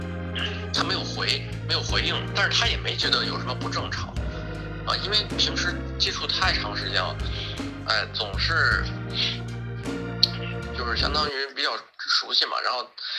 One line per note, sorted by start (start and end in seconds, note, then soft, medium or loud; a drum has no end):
0.00 0.72 F2 loud
0.00 0.73 G#3 medium
0.00 0.74 G#3 medium
0.00 0.37 C4 medium
0.00 0.74 C4 medium
0.00 0.37 D#4 medium
0.00 0.75 D#4 medium
0.00 0.41 F4 medium
0.00 0.75 F4 medium
0.00 0.72 G4 medium
0.00 0.77 C5 medium
0.00 ride bell soft
0.38 0.74 C4 medium
0.38 0.74 D#4 medium
0.38 1.55 G#4 loud
0.38 ride bell medium
0.75 1.48 A#1 loud
0.75 1.26 G#3 medium
0.75 1.89 G#3 medium
0.75 1.86 A#3 medium
0.75 1.26 C4 medium
0.75 1.89 C4 medium
0.75 1.26 D#4 medium
0.75 1.86 D#4 medium
0.75 1.90 F4 medium
0.75 1.90 A#4 medium
0.75 snare loud
0.75 clap loud
0.75 ride bell medium
1.14 ride bell soft
1.51 1.86 A1 loud
1.51 1.91 A#4 medium
1.51 ride bell medium
1.88 2.99 A#1 loud
1.88 2.99 A#2 medium
1.88 2.39 G3 medium
1.88 2.40 A#3 medium
1.88 3.02 D#4 medium
1.88 2.40 D#4 medium
1.88 3.03 G4 medium
1.88 2.99 G4 medium
1.88 1.96 A4 medium
1.88 2.61 C5 medium
1.88 kick medium
1.88 ride bell medium
1.96 3.02 A#4 medium
2.27 ride bell soft
2.65 kick medium
2.65 snare soft
2.65 ride bell medium
3.01 3.75 A#1 loud
3.01 4.12 A#2 medium
3.01 3.52 F3 medium
3.01 3.53 A#3 soft
3.01 4.16 D4 medium
3.01 3.53 D4 medium
3.01 4.15 F4 medium
3.01 4.12 F4 medium
3.01 4.17 A#4 medium
3.01 3.84 C5 medium
3.01 snare medium
3.01 clap loud
3.24 snare medium
3.61 snare medium
3.79 4.14 G1 medium
3.79 floor tom medium
3.98 floor tom medium
4.16 5.26 G#1 medium
4.16 5.26 G#2 medium
4.16 5.26 F3 medium
4.16 5.30 B3 medium
4.16 5.27 B3 medium
4.16 5.30 D#4 medium
4.16 5.27 D#4 medium
4.16 5.30 F4 medium
4.16 5.27 F4 medium
4.16 5.31 G#4 medium
4.16 5.27 A#4 soft
4.16 4.89 B4 medium
4.16 4.24 D5 medium
4.16 kick medium
4.16 ride bell medium
4.25 5.34 D#5 medium
4.55 ride bell soft
4.92 5.29 D#5 loud
4.92 ride bell medium
5.30 6.02 C2 loud
5.30 6.40 C3 medium
5.30 5.81 E3 medium
5.30 6.44 A#3 medium
5.30 5.81 A#3 soft
5.30 6.44 C#4 medium
5.30 5.81 C#4 medium
5.30 6.44 E4 medium
5.30 6.41 E4 medium
5.30 6.44 G4 medium
5.30 6.41 A#4 medium
5.30 6.44 C5 medium
5.30 6.03 C#5 medium
5.30 snare loud
5.30 clap loud
5.30 ride bell medium
5.68 ride bell soft
6.06 6.41 G1 loud
6.06 6.44 C5 medium
6.06 ride bell medium
6.42 7.53 G#1 loud
6.42 7.53 G#2 medium
6.42 6.49 G3 soft
6.42 7.54 G#3 soft
6.42 8.67 C4 medium
6.42 8.67 D#4 medium
6.42 7.94 D#4 medium
6.42 8.68 F4 medium
6.42 8.30 F4 medium
6.42 7.53 G4 medium
6.42 8.30 C5 medium
6.42 8.68 C5 medium
6.42 kick medium
6.42 ride bell medium
6.48 8.70 G#3 medium
6.82 ride bell soft
7.20 kick medium
7.20 snare soft
7.20 ride bell medium
7.57 8.29 G1 loud
7.57 snare loud
7.57 clap medium
7.57 ride bell medium
7.95 8.30 G#3 soft
7.95 8.30 D#4 soft
7.95 8.29 G4 soft
7.95 ride bell soft
8.34 8.68 A1 medium
8.34 kick medium
8.34 ride bell medium
8.71 9.81 A#1 loud
8.71 9.82 A#2 medium
8.71 9.22 G3 medium
8.71 9.82 A#3 medium
8.71 9.85 D#4 medium
8.71 9.22 D#4 medium
8.71 9.42 F4 medium
8.71 9.85 G4 medium
8.71 9.85 A#4 medium
8.71 kick medium
8.71 ride bell medium
9.10 ride bell soft
9.40 9.47 F#4 medium
9.47 9.86 G4 medium
9.47 ride bell medium
9.84 10.57 A#1 loud
9.84 10.95 A#2 medium
9.84 10.95 F3 medium
9.84 10.95 A#3 soft
9.84 10.98 D4 medium
9.84 10.96 D4 medium
9.84 11.00 F4 medium
9.84 10.96 F4 medium
9.84 10.98 A#4 loud
9.84 10.99 A#4 medium
9.84 snare loud
9.84 clap loud
9.84 ride bell medium
10.23 ride bell soft
10.60 10.96 D2 medium
10.60 ride bell medium
10.97 11.29 D#2 loud
10.97 11.29 D#3 medium
10.97 11.29 F3 medium
10.97 11.29 G3 medium
10.97 11.29 G3 soft
10.97 11.29 A#3 medium
10.97 11.29 D4 medium
10.97 11.29 D#4 medium
10.97 11.29 G4 medium
10.97 11.29 A#4 medium
10.97 11.29 D5 medium
10.97 kick medium
11.01 snare medium
11.21 snare soft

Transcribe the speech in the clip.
他没有回，没有回应，但是他也没觉得有什么不正常啊，因为平时接触太长时间了，哎，总是。就是相当于比较熟悉嘛，然后，